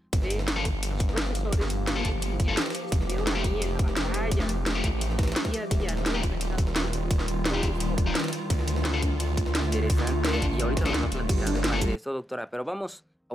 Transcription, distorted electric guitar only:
0.56 0.63 A#3 medium
0.56 0.63 F4 medium
0.56 0.63 A4 medium
1.96 2.07 A#3 medium
1.96 2.07 F4 medium
1.96 2.07 A4 loud
2.48 2.55 A#3 medium
2.48 2.55 F4 medium
2.48 2.55 A4 loud
3.35 3.42 A3 medium
3.35 3.42 F4 medium
3.35 3.42 G4 medium
4.75 4.86 A3 medium
4.75 4.86 F4 medium
4.75 4.86 G4 loud
6.14 6.21 D#4 medium
6.14 6.21 F4 medium
6.14 6.21 G4 medium
7.54 7.65 D#4 medium
7.54 7.65 F4 medium
7.54 7.65 G4 loud
8.06 8.13 D#4 medium
8.06 8.13 F4 medium
8.06 8.13 G4 medium
8.94 9.00 D4 medium
8.94 9.00 F4 medium
8.94 9.00 A4 loud
10.33 10.44 D4 medium
10.33 10.44 F4 medium
10.33 10.44 A4 loud
10.85 10.92 D4 medium
10.85 10.92 F4 medium
10.85 10.92 A4 medium
11.73 11.79 A#3 medium
11.73 11.79 F4 medium
11.73 11.79 A4 loud

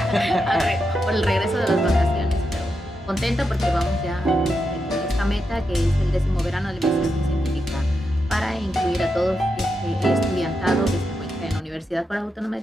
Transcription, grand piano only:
0.00 0.18 E5 medium
0.15 0.37 F5 medium
0.30 0.45 F#5 medium
0.48 0.59 G5 loud
0.64 0.83 F5 medium
0.81 1.02 D5 medium
0.95 1.10 B4 medium
1.12 1.23 A4 medium
1.27 1.47 A#4 medium
1.44 1.66 A4 medium
1.60 1.74 C5 medium
1.68 1.87 F3 medium
1.68 1.87 A#3 medium
1.68 1.88 D4 medium
1.68 1.88 G4 medium
1.78 1.88 E5 medium
1.94 2.19 F5 medium
3.63 3.83 F5 medium
3.86 4.26 D5 medium
4.25 4.44 E3 medium
4.25 4.45 C4 medium
4.25 4.45 D4 medium
4.25 4.45 F#4 medium
4.25 4.47 F#5 medium
4.50 4.90 E5 medium
4.91 5.11 D5 medium
6.83 7.02 E3 medium
6.83 7.02 C4 medium
6.83 7.02 D4 medium
6.83 7.02 F#4 medium
8.76 8.96 F#5 medium
9.00 9.39 E5 medium
9.40 9.60 G5 medium
9.64 10.03 F#5 medium
10.03 10.22 C#3 medium
10.03 10.22 A3 medium
10.03 10.22 B3 medium
10.03 10.22 G4 medium
10.03 10.24 E5 loud
10.66 10.85 C#3 medium
10.66 10.85 A3 medium
10.66 10.85 B3 medium
10.66 10.85 G4 medium

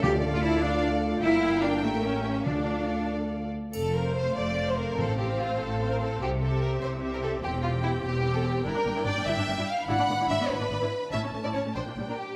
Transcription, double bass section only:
0.03 1.20 D2 medium
1.22 1.82 G1 medium
1.83 2.46 A1 soft
2.47 3.51 D2 soft
3.74 4.30 F1 soft
4.37 4.91 F1 medium
4.98 5.53 A1 soft
5.60 6.14 A1 medium
6.21 6.75 C2 medium
6.81 7.35 C2 medium
7.42 7.96 E1 medium
8.03 8.57 E1 medium
8.64 8.69 G1 medium
8.85 8.89 G1 soft
9.05 9.10 G1 soft
9.26 9.31 G1 medium
9.47 9.51 G1 soft
9.88 9.92 G#1 medium
10.09 10.13 G#1 soft
10.29 10.33 G#1 soft
10.50 10.54 G#1 medium
10.70 10.74 G#1 soft
11.12 11.16 A1 soft
11.33 11.37 A1 soft
11.54 11.59 A1 soft
11.76 11.80 A#1 medium
11.97 12.02 A#1 soft

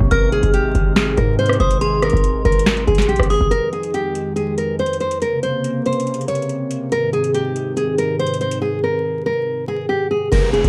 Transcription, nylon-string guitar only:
0.11 0.28 A#4 loud
0.32 0.49 G#4 medium
0.54 0.94 G4 medium
0.96 1.13 G#4 medium
1.18 1.34 A#4 medium
1.39 1.56 C5 medium
1.60 1.77 C5 medium
1.81 1.98 G#4 medium
2.03 2.43 A#4 medium
2.45 2.85 A#4 medium
2.87 3.04 G#4 medium
3.08 3.26 G4 medium
3.30 3.47 G#4 medium
3.51 3.68 A#4 loud
3.73 3.90 G#4 medium
3.94 4.34 G4 medium
4.36 4.53 G#4 medium
4.58 4.75 A#4 medium
4.79 4.96 C5 medium
5.01 5.17 C5 medium
5.22 5.39 A#4 medium
5.43 5.83 C5 medium
5.86 6.26 C5 medium
6.28 6.88 C#5 medium
6.92 7.09 A#4 loud
7.13 7.30 G#4 medium
7.34 7.74 G4 medium
7.77 7.94 G#4 medium
7.98 8.15 A#4 medium
8.19 8.36 C5 medium
8.41 8.58 C5 medium
8.62 8.79 G#4 medium
8.84 9.23 A#4 medium
9.26 9.66 A#4 medium
9.68 9.85 G#4 medium
9.89 10.06 G4 medium
10.11 10.28 G#4 medium
10.32 10.49 A#4 loud
10.53 10.69 G#4 medium

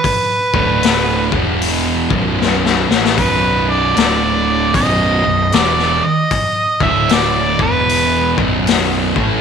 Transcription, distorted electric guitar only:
0.54 1.31 D2 medium
0.54 1.31 A2 medium
0.54 1.32 D3 medium
1.32 2.09 E2 medium
1.32 2.10 B2 medium
1.32 2.10 E3 medium
2.11 2.88 B1 medium
2.11 2.88 F#2 medium
2.11 2.88 B2 medium
2.89 3.17 A2 medium
2.89 3.18 E3 medium
2.89 3.18 A3 medium
3.18 3.96 B1 medium
3.18 3.96 F#2 medium
3.18 3.96 B2 medium
3.97 4.74 D2 medium
3.97 4.75 A2 medium
3.97 4.75 D3 medium
4.75 5.23 B1 medium
4.75 5.23 F#2 loud
4.75 5.24 B2 medium
5.24 5.47 B1 medium
5.24 5.48 F#2 medium
5.54 6.02 E2 medium
5.54 6.02 B2 medium
5.54 6.02 E3 medium
6.81 7.59 D2 medium
6.81 7.59 A2 medium
6.81 7.60 D3 medium
7.59 8.36 E2 medium
7.59 8.36 B2 medium
7.59 8.36 E3 medium
8.38 9.14 B1 medium
8.38 9.15 F#2 medium
8.38 9.15 B2 medium
9.16 9.40 A2 medium
9.16 9.40 E3 medium
9.16 9.40 A3 medium

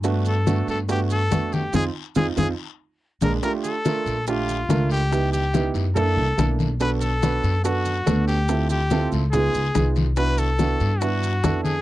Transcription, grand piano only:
0.04 0.34 A3 medium
0.04 0.34 B3 medium
0.04 0.34 D4 medium
0.04 0.34 F#4 medium
0.47 0.76 A3 medium
0.47 0.76 B3 medium
0.47 0.76 D4 medium
0.47 0.76 F#4 medium
0.89 1.18 A3 medium
0.89 1.18 B3 medium
0.89 1.18 D4 medium
0.89 1.19 F#4 medium
1.31 1.61 A3 medium
1.31 1.61 B3 medium
1.31 1.61 D4 medium
1.31 1.61 F#4 medium
1.73 1.87 C4 medium
1.73 1.87 D#4 medium
1.73 1.87 F4 medium
2.16 2.29 C4 medium
2.16 2.29 D#4 medium
2.16 2.29 F4 medium
2.36 2.50 C4 medium
2.36 2.50 D#4 medium
2.36 2.50 F4 medium
3.22 3.35 G#3 medium
3.22 3.35 A#3 medium
3.22 3.36 D4 medium
3.42 3.72 A3 medium
3.42 3.72 D4 medium
3.42 3.73 F4 medium
3.42 3.73 G4 medium
3.85 4.15 A3 medium
3.85 4.15 D4 medium
3.85 4.15 F4 medium
3.85 4.15 A#4 medium
4.28 4.57 A3 medium
4.28 4.57 D4 medium
4.28 4.57 F4 medium
4.28 4.57 G4 medium
4.69 4.99 A3 medium
4.69 4.99 D4 medium
4.69 4.99 F4 medium
4.69 4.99 A#4 medium
5.11 5.41 B3 medium
5.11 5.41 D#4 medium
5.11 5.41 E4 medium
5.11 5.41 G4 medium
5.54 5.83 B3 medium
5.54 5.83 D#4 medium
5.54 5.83 E4 medium
5.54 5.84 G4 medium
5.95 6.25 A#3 medium
5.95 6.25 D4 medium
5.95 6.25 E4 medium
5.95 6.25 A4 medium
6.38 6.67 A#3 medium
6.38 6.68 D4 medium
6.38 6.68 E4 medium
6.38 6.68 A4 medium
6.80 7.10 B3 medium
6.80 7.10 D4 medium
6.80 7.10 F#4 medium
6.80 7.10 A4 medium
7.22 7.52 B3 medium
7.22 7.52 D4 medium
7.22 7.52 F#4 medium
7.22 7.52 B4 medium
7.64 7.94 B3 medium
7.64 7.94 D4 medium
7.64 7.94 F#4 medium
7.64 7.94 A4 medium
8.06 8.36 B3 medium
8.06 8.36 D4 medium
8.06 8.36 F#4 medium
8.06 8.36 A4 medium
8.49 8.78 C4 medium
8.49 8.79 E4 medium
8.49 8.79 F4 medium
8.49 8.78 A4 medium
8.92 9.21 C4 medium
8.92 9.21 E4 medium
8.92 9.21 F4 medium
8.92 9.21 A4 medium
9.34 9.63 B3 medium
9.34 9.63 D#4 medium
9.34 9.63 F4 medium
9.34 9.63 G#4 medium
9.75 10.04 B3 medium
9.75 10.04 D#4 medium
9.75 10.05 F4 medium
9.75 10.05 G#4 medium
10.17 10.47 B3 medium
10.17 10.47 D4 medium
10.17 10.47 E4 medium
10.17 10.47 F#4 medium
10.60 10.89 B3 medium
10.60 10.89 D4 medium
10.60 10.89 E4 medium
10.60 10.89 F#4 medium
11.01 11.31 B3 medium
11.01 11.31 D4 medium
11.01 11.31 E4 medium
11.01 11.31 F#4 medium
11.44 11.73 B3 medium
11.44 11.73 D4 medium
11.44 11.73 E4 medium
11.44 11.73 A4 medium

